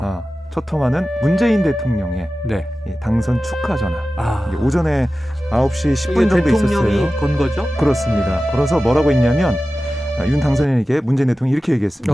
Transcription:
0, 0, Header, 1, 4, 480
1, 0, Start_track
1, 0, Tempo, 1176471
1, 289, Time_signature, 4, 2, 24, 8
1, 4343, End_track
2, 0, Start_track
2, 0, Title_t, "Shakuhachi"
2, 0, Program_c, 0, 77
2, 0, Note_on_c, 0, 76, 110
2, 48, Note_off_c, 0, 76, 0
2, 287, Note_on_c, 0, 74, 114
2, 992, Note_off_c, 0, 74, 0
2, 1243, Note_on_c, 0, 72, 118
2, 1949, Note_off_c, 0, 72, 0
2, 2201, Note_on_c, 0, 72, 101
2, 3162, Note_on_c, 0, 76, 120
2, 3168, Note_off_c, 0, 72, 0
2, 3647, Note_on_c, 0, 74, 102
2, 3653, Note_off_c, 0, 76, 0
2, 4018, Note_off_c, 0, 74, 0
2, 4119, Note_on_c, 0, 74, 103
2, 4343, Note_off_c, 0, 74, 0
2, 4343, End_track
3, 0, Start_track
3, 0, Title_t, "Violin section"
3, 0, Program_c, 1, 48
3, 2202, Note_on_c, 1, 74, 79
3, 4343, Note_off_c, 1, 74, 0
3, 4343, End_track
4, 0, Start_track
4, 0, Title_t, "Synth drone"
4, 0, Program_c, 2, 95
4, 0, Note_on_c, 2, 38, 81
4, 4343, Note_off_c, 2, 38, 0
4, 4343, End_track
0, 0, End_of_file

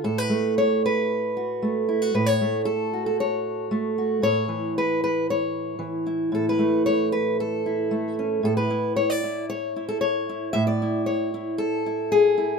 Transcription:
0, 0, Header, 1, 2, 480
1, 0, Start_track
1, 0, Key_signature, 3, "major"
1, 0, Tempo, 524934
1, 37, Time_signature, 4, 2, 24, 8
1, 11504, End_track
2, 0, Start_track
2, 0, Title_t, "Steel-string acoustic guitar"
2, 0, Program_c, 0, 25
2, 36, Note_on_c, 0, 45, 58
2, 41, Note_on_c, 0, 69, 78
2, 167, Note_off_c, 0, 69, 0
2, 167, Note_on_c, 0, 71, 93
2, 271, Note_on_c, 0, 57, 59
2, 523, Note_off_c, 0, 71, 0
2, 530, Note_on_c, 0, 73, 99
2, 764, Note_off_c, 0, 73, 0
2, 783, Note_on_c, 0, 71, 93
2, 1250, Note_on_c, 0, 66, 49
2, 1474, Note_off_c, 0, 57, 0
2, 1485, Note_on_c, 0, 57, 58
2, 1721, Note_off_c, 0, 66, 0
2, 1724, Note_on_c, 0, 64, 44
2, 1845, Note_off_c, 0, 64, 0
2, 1845, Note_on_c, 0, 66, 34
2, 1932, Note_off_c, 0, 57, 0
2, 1949, Note_off_c, 0, 71, 0
2, 1950, Note_off_c, 0, 45, 0
2, 1959, Note_on_c, 0, 45, 70
2, 1961, Note_off_c, 0, 66, 0
2, 1963, Note_on_c, 0, 71, 91
2, 2070, Note_off_c, 0, 71, 0
2, 2070, Note_on_c, 0, 73, 106
2, 2206, Note_on_c, 0, 57, 61
2, 2423, Note_off_c, 0, 73, 0
2, 2427, Note_on_c, 0, 69, 87
2, 2683, Note_on_c, 0, 66, 45
2, 2790, Note_off_c, 0, 69, 0
2, 2801, Note_on_c, 0, 69, 72
2, 2917, Note_off_c, 0, 69, 0
2, 2928, Note_on_c, 0, 73, 83
2, 3381, Note_off_c, 0, 57, 0
2, 3392, Note_on_c, 0, 57, 61
2, 3629, Note_off_c, 0, 66, 0
2, 3640, Note_on_c, 0, 66, 48
2, 3841, Note_off_c, 0, 57, 0
2, 3846, Note_off_c, 0, 66, 0
2, 3850, Note_off_c, 0, 45, 0
2, 3860, Note_off_c, 0, 73, 0
2, 3861, Note_on_c, 0, 45, 65
2, 3871, Note_on_c, 0, 73, 106
2, 4099, Note_on_c, 0, 52, 57
2, 4347, Note_off_c, 0, 73, 0
2, 4370, Note_on_c, 0, 71, 89
2, 4595, Note_off_c, 0, 71, 0
2, 4606, Note_on_c, 0, 71, 89
2, 4835, Note_off_c, 0, 71, 0
2, 4849, Note_on_c, 0, 73, 83
2, 5289, Note_off_c, 0, 52, 0
2, 5293, Note_on_c, 0, 52, 59
2, 5546, Note_on_c, 0, 64, 44
2, 5767, Note_off_c, 0, 45, 0
2, 5778, Note_on_c, 0, 45, 65
2, 5796, Note_off_c, 0, 73, 0
2, 5803, Note_on_c, 0, 69, 77
2, 5913, Note_off_c, 0, 69, 0
2, 5936, Note_on_c, 0, 71, 87
2, 6024, Note_on_c, 0, 57, 60
2, 6268, Note_off_c, 0, 71, 0
2, 6272, Note_on_c, 0, 73, 100
2, 6509, Note_off_c, 0, 73, 0
2, 6513, Note_on_c, 0, 71, 87
2, 6751, Note_off_c, 0, 71, 0
2, 6768, Note_on_c, 0, 69, 73
2, 7004, Note_off_c, 0, 64, 0
2, 7004, Note_on_c, 0, 64, 46
2, 7222, Note_off_c, 0, 57, 0
2, 7233, Note_on_c, 0, 57, 58
2, 7488, Note_on_c, 0, 61, 41
2, 7686, Note_off_c, 0, 57, 0
2, 7693, Note_off_c, 0, 61, 0
2, 7698, Note_off_c, 0, 45, 0
2, 7709, Note_on_c, 0, 45, 64
2, 7715, Note_off_c, 0, 69, 0
2, 7726, Note_on_c, 0, 69, 93
2, 7831, Note_off_c, 0, 69, 0
2, 7835, Note_on_c, 0, 71, 94
2, 7947, Note_off_c, 0, 64, 0
2, 7958, Note_on_c, 0, 64, 48
2, 8193, Note_off_c, 0, 71, 0
2, 8197, Note_on_c, 0, 73, 90
2, 8319, Note_off_c, 0, 73, 0
2, 8319, Note_on_c, 0, 74, 87
2, 8346, Note_off_c, 0, 52, 0
2, 8442, Note_off_c, 0, 64, 0
2, 8446, Note_on_c, 0, 64, 50
2, 8679, Note_off_c, 0, 74, 0
2, 8683, Note_on_c, 0, 73, 94
2, 8917, Note_off_c, 0, 64, 0
2, 8928, Note_on_c, 0, 64, 47
2, 9035, Note_off_c, 0, 73, 0
2, 9039, Note_on_c, 0, 69, 89
2, 9148, Note_off_c, 0, 69, 0
2, 9152, Note_on_c, 0, 73, 93
2, 9402, Note_off_c, 0, 64, 0
2, 9413, Note_on_c, 0, 64, 48
2, 9618, Note_off_c, 0, 64, 0
2, 9625, Note_off_c, 0, 73, 0
2, 9628, Note_off_c, 0, 45, 0
2, 9628, Note_on_c, 0, 76, 109
2, 9639, Note_on_c, 0, 45, 76
2, 9752, Note_off_c, 0, 76, 0
2, 9756, Note_on_c, 0, 74, 95
2, 9893, Note_on_c, 0, 64, 47
2, 10112, Note_off_c, 0, 74, 0
2, 10115, Note_on_c, 0, 73, 90
2, 10358, Note_off_c, 0, 64, 0
2, 10369, Note_on_c, 0, 64, 50
2, 10588, Note_off_c, 0, 73, 0
2, 10592, Note_on_c, 0, 69, 89
2, 10836, Note_off_c, 0, 64, 0
2, 10847, Note_on_c, 0, 64, 50
2, 11080, Note_on_c, 0, 68, 101
2, 11306, Note_off_c, 0, 64, 0
2, 11317, Note_on_c, 0, 64, 49
2, 11504, Note_off_c, 0, 45, 0
2, 11504, Note_off_c, 0, 64, 0
2, 11504, Note_off_c, 0, 68, 0
2, 11504, Note_off_c, 0, 69, 0
2, 11504, End_track
0, 0, End_of_file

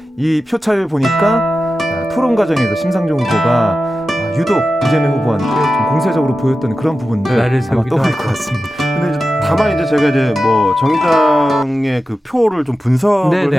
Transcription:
0, 0, Header, 1, 2, 480
1, 0, Start_track
1, 0, Tempo, 756620
1, 665, Time_signature, 4, 2, 24, 8
1, 3070, Tempo, 796813
1, 4990, Tempo, 777202
1, 5950, Tempo, 755668
1, 7250, End_track
2, 0, Start_track
2, 0, Title_t, "Guzheng"
2, 0, Program_c, 0, 107
2, 0, Note_on_c, 0, 69, 60
2, 150, Note_off_c, 0, 69, 0
2, 653, Note_on_c, 0, 52, 55
2, 663, Note_on_c, 0, 76, 83
2, 1139, Note_on_c, 0, 74, 81
2, 1624, Note_off_c, 0, 74, 0
2, 1627, Note_on_c, 0, 74, 83
2, 1755, Note_off_c, 0, 76, 0
2, 2020, Note_on_c, 0, 86, 36
2, 2036, Note_on_c, 0, 83, 40
2, 2060, Note_on_c, 0, 81, 42
2, 2081, Note_on_c, 0, 79, 48
2, 2082, Note_off_c, 0, 52, 0
2, 2090, Note_on_c, 0, 52, 52
2, 2099, Note_on_c, 0, 76, 79
2, 2589, Note_off_c, 0, 74, 0
2, 2592, Note_on_c, 0, 74, 78
2, 2793, Note_off_c, 0, 86, 0
2, 2832, Note_off_c, 0, 76, 0
2, 2834, Note_on_c, 0, 76, 72
2, 2892, Note_off_c, 0, 83, 0
2, 2979, Note_off_c, 0, 81, 0
2, 3053, Note_on_c, 0, 50, 48
2, 3067, Note_off_c, 0, 79, 0
2, 3074, Note_off_c, 0, 74, 0
2, 3077, Note_on_c, 0, 74, 73
2, 3403, Note_on_c, 0, 57, 29
2, 3421, Note_on_c, 0, 59, 28
2, 3431, Note_on_c, 0, 62, 28
2, 3455, Note_on_c, 0, 64, 33
2, 3474, Note_on_c, 0, 67, 36
2, 3503, Note_on_c, 0, 69, 38
2, 3531, Note_on_c, 0, 71, 40
2, 3533, Note_off_c, 0, 52, 0
2, 3547, Note_off_c, 0, 74, 0
2, 3550, Note_on_c, 0, 74, 62
2, 3883, Note_off_c, 0, 76, 0
2, 4509, Note_off_c, 0, 50, 0
2, 4521, Note_off_c, 0, 67, 0
2, 4523, Note_on_c, 0, 67, 59
2, 4662, Note_off_c, 0, 74, 0
2, 4763, Note_off_c, 0, 71, 0
2, 4825, Note_off_c, 0, 69, 0
2, 4997, Note_on_c, 0, 74, 74
2, 5027, Note_off_c, 0, 64, 0
2, 5048, Note_off_c, 0, 74, 0
2, 5051, Note_on_c, 0, 74, 51
2, 5089, Note_off_c, 0, 74, 0
2, 5092, Note_on_c, 0, 74, 53
2, 5121, Note_off_c, 0, 62, 0
2, 5142, Note_off_c, 0, 74, 0
2, 5145, Note_on_c, 0, 74, 42
2, 5182, Note_off_c, 0, 74, 0
2, 5184, Note_on_c, 0, 74, 49
2, 5216, Note_off_c, 0, 74, 0
2, 5219, Note_on_c, 0, 74, 40
2, 5262, Note_off_c, 0, 74, 0
2, 5264, Note_on_c, 0, 74, 46
2, 5296, Note_off_c, 0, 59, 0
2, 5307, Note_off_c, 0, 74, 0
2, 5309, Note_on_c, 0, 74, 42
2, 5366, Note_off_c, 0, 74, 0
2, 5369, Note_on_c, 0, 74, 47
2, 5417, Note_off_c, 0, 57, 0
2, 5458, Note_on_c, 0, 50, 45
2, 5464, Note_off_c, 0, 74, 0
2, 5466, Note_on_c, 0, 74, 77
2, 5718, Note_on_c, 0, 76, 67
2, 5945, Note_off_c, 0, 74, 0
2, 5947, Note_on_c, 0, 74, 68
2, 5966, Note_off_c, 0, 67, 0
2, 6200, Note_off_c, 0, 74, 0
2, 6202, Note_on_c, 0, 74, 70
2, 6443, Note_on_c, 0, 71, 74
2, 6760, Note_on_c, 0, 86, 29
2, 6785, Note_on_c, 0, 83, 29
2, 6805, Note_off_c, 0, 76, 0
2, 6812, Note_on_c, 0, 81, 37
2, 6830, Note_on_c, 0, 79, 35
2, 6858, Note_on_c, 0, 76, 40
2, 6871, Note_off_c, 0, 74, 0
2, 6874, Note_on_c, 0, 74, 38
2, 6898, Note_off_c, 0, 71, 0
2, 6900, Note_on_c, 0, 71, 44
2, 6907, Note_off_c, 0, 50, 0
2, 6927, Note_on_c, 0, 69, 71
2, 7165, Note_off_c, 0, 69, 0
2, 7167, Note_on_c, 0, 69, 66
2, 7250, Note_off_c, 0, 69, 0
2, 7250, Note_off_c, 0, 71, 0
2, 7250, Note_off_c, 0, 74, 0
2, 7250, Note_off_c, 0, 76, 0
2, 7250, Note_off_c, 0, 79, 0
2, 7250, Note_off_c, 0, 81, 0
2, 7250, Note_off_c, 0, 83, 0
2, 7250, Note_off_c, 0, 86, 0
2, 7250, End_track
0, 0, End_of_file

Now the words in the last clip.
이 표차를 보니까 아, 토론 과정에서 심상정 후보가 아, 유독 이재명 후보한테 좀 공세적으로 보였던 그런 부분들 아마 떠올릴. 것 같습니다. 근데 이제 다만 이제 제가 이제 뭐 정의당의 그 표를 좀 분석을 네네네.